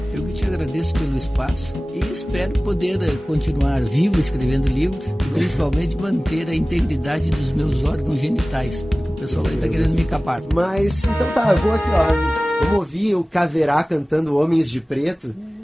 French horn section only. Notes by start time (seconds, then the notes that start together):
Already playing: E3 D#4 G#4
0.43 C#4
2.54 F#3 B3
6.79 E3 D#4 G#4
11.05 C#3 G#3 D#4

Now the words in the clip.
Eu que te agradeço pelo espaço e espero poder eh, continuar vivo escrevendo livros e principalmente manter a integridade dos meus órgãos genitais, porque o pessoal aí está querendo me capar. Mas então tá, eu vou aqui, ó. Vamos ouvir o Caverá cantando Homens de Preto